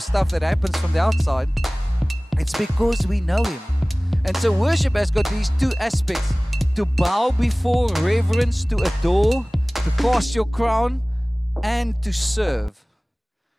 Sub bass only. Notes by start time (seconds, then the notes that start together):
0.07 A#1
0.30 D#2
1.42 F1
1.87 A#1
2.78 F1
3.00 C#2
3.68 C#2
3.90 F2
5.03 G#1
5.48 C#2
6.16 G#1
6.61 C2
7.29 C2
7.52 F2
8.64 G1
9.09 C2
9.77 A#1
10.22 A#1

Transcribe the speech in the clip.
stuff that happens from the outside. It's because we know Him. And so worship has got these two aspects to bow before, reverence, to adore, to cast your crown, and to serve.